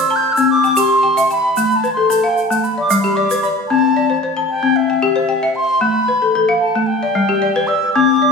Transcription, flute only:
0.00 0.17 E6 loud
0.16 0.34 G6 loud
0.33 0.50 E6 loud
0.50 0.80 D6 medium
0.79 1.31 C6 medium
1.32 1.77 B5 medium
1.76 1.93 A5 medium
1.94 2.12 C6 medium
2.10 2.30 A5 medium
2.29 2.46 G5 medium
2.47 2.65 A5 medium
2.64 2.80 B5 medium
2.81 2.97 D6 medium
2.99 3.17 B5 medium
3.16 3.42 D6 medium
3.42 3.48 B5 medium
3.68 4.18 A5 loud
4.50 4.78 G5 medium
4.76 5.57 E5 medium
5.55 5.82 C6 loud
5.81 6.35 B5 medium
6.61 6.82 A5 medium
6.82 6.88 A5 medium
6.87 7.69 G5 medium
7.67 7.93 E6 medium
7.94 8.31 D6 loud

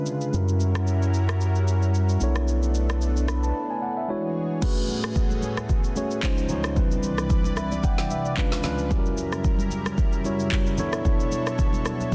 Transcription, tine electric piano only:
0.00 0.33 G#3 medium
0.00 0.32 C#4 medium
0.00 0.34 D4 medium
0.00 0.34 F4 medium
0.00 0.38 B4 medium
0.32 2.17 G3 medium
0.32 2.17 C#4 medium
0.32 2.18 E4 medium
0.32 2.18 F#4 medium
0.32 2.19 A#4 medium
2.20 4.04 B3 medium
2.20 4.05 D4 medium
2.20 4.05 E4 medium
2.20 4.06 A4 medium
2.20 4.06 C#5 medium
3.29 3.43 B5 medium
3.43 3.69 A5 medium
3.70 3.82 G#5 medium
3.82 3.96 F#5 medium
3.97 4.22 E5 medium
4.08 4.62 G#3 medium
4.08 4.62 D4 medium
4.08 4.62 E4 medium
4.08 4.61 F#4 medium
4.08 4.63 C#5 medium
4.62 5.48 A3 medium
4.62 5.48 C#4 medium
4.62 5.49 F#4 medium
4.62 5.49 G#4 medium
4.62 5.49 B4 medium
5.96 6.23 A3 medium
5.96 6.22 C#4 medium
5.96 6.23 F#4 medium
5.96 6.23 G#4 medium
5.96 6.24 C#5 medium
6.22 6.45 G#3 medium
6.22 6.45 C#4 medium
6.22 6.45 D#4 medium
6.22 6.45 F4 medium
6.22 6.46 C5 loud
6.49 6.71 G#3 medium
6.49 6.72 C#4 medium
6.49 6.72 D#4 medium
6.49 6.72 F4 medium
6.49 6.72 C#5 loud
6.76 7.63 G3 medium
6.76 7.63 C4 medium
6.76 7.63 D4 medium
6.76 7.63 E4 medium
6.76 7.63 B4 medium
7.57 7.71 E5 medium
7.57 7.82 B5 medium
7.72 7.83 D5 medium
7.84 7.98 F#5 medium
7.84 7.98 G5 medium
7.99 8.10 G5 medium
8.11 8.36 E5 medium
8.26 8.51 D5 medium
8.37 8.59 G#3 medium
8.37 8.59 C#4 medium
8.37 8.59 D4 medium
8.37 8.60 F4 medium
8.37 8.60 B4 loud
8.37 8.62 F5 medium
8.63 8.86 G#3 medium
8.63 8.86 C#4 medium
8.63 8.86 D4 medium
8.63 8.86 F4 medium
8.63 8.87 B4 medium
8.63 8.89 F5 medium
8.90 9.77 G3 medium
8.90 9.77 C#4 medium
8.90 9.77 E4 medium
8.90 9.77 F#4 medium
8.90 8.98 G4 medium
8.98 9.81 A#4 medium
10.24 10.68 G3 medium
10.24 10.69 C#4 medium
10.24 10.69 E4 medium
10.24 10.69 F#4 medium
10.24 10.69 C#5 medium
10.78 11.64 B3 medium
10.78 11.65 D4 medium
10.78 11.65 E4 medium
10.78 11.65 A4 medium
10.78 11.65 C#5 loud

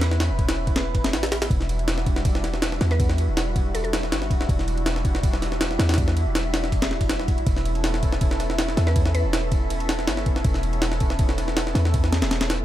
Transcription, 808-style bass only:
0.00 0.32 E2 loud
0.30 1.15 E1 medium
1.13 1.49 A1 medium
1.50 2.79 E1 medium
2.81 3.30 E2 medium
3.28 4.13 E1 medium
4.11 4.32 G1 loud
4.30 4.47 D1 loud
4.49 5.78 E1 loud
5.79 6.27 E2 loud
6.26 7.30 E1 medium
7.28 7.40 D1 loud
7.38 7.46 B1 loud
7.47 8.76 E1 loud
8.77 9.26 E2 medium
9.24 10.09 E1 medium
10.07 10.28 G1 loud
10.26 10.43 E1 loud
10.45 11.74 E1 loud
11.75 12.24 E2 medium
12.22 12.65 E1 medium

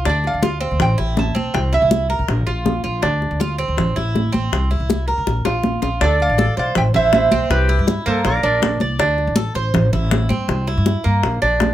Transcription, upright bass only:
0.06 0.32 D2 loud
0.34 0.69 D2 medium
0.71 0.79 D2 medium
0.80 0.98 A1 loud
0.99 1.34 A1 medium
1.36 1.53 B1 medium
1.54 1.81 C2 loud
1.82 2.17 C2 medium
2.19 2.28 B1 medium
2.28 2.46 A#1 loud
2.48 2.83 A#1 medium
2.84 3.02 A#1 medium
3.03 3.30 D2 loud
3.31 3.66 D2 medium
3.68 3.77 D2 medium
3.77 3.95 A1 loud
3.97 4.32 A1 medium
4.34 4.51 A1 medium
4.52 4.79 C2 loud
4.80 5.15 C2 medium
5.18 5.26 C2 medium
5.27 5.45 A#1 medium
5.46 5.81 A#1 medium
5.83 6.00 A#1 medium
6.01 6.28 D2 medium
6.29 6.47 A1 loud
6.57 6.75 B1 medium
6.76 6.94 A1 loud
6.95 7.30 A1 medium
7.32 7.50 B1 medium
7.50 7.77 C2 loud
7.79 7.96 G2 loud
8.07 8.24 G2 medium
8.25 8.42 A#1 loud
8.43 8.79 A#1 medium
8.81 8.98 C2 medium
8.99 9.26 D2 medium
9.27 9.45 A1 medium
9.55 9.73 A1 medium
9.75 9.92 A1 loud
9.93 10.28 A1 medium
10.30 10.48 G2 medium
10.48 10.75 C2 loud
10.77 10.95 G2 medium
11.05 11.23 G2 medium
11.23 11.41 A#1 loud
11.42 11.74 A#1 medium

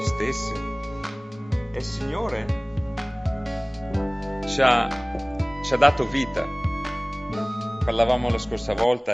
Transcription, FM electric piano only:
0.00 3.40 A2 medium
0.00 3.41 A3 medium
0.00 3.43 G#4 medium
0.00 3.47 C#5 medium
2.98 3.24 F#5 medium
3.26 3.90 E5 medium
3.91 7.27 G3 medium
3.91 7.28 D4 medium
3.96 7.30 B4 medium
3.96 7.31 E5 medium
7.29 8.85 A2 medium
7.29 8.85 A3 medium
7.35 8.85 G#3 medium
7.35 8.85 E5 medium

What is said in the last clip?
stessi. E il Signore ci ha, ci ha dato vita. Parlavamo la scorsa volta,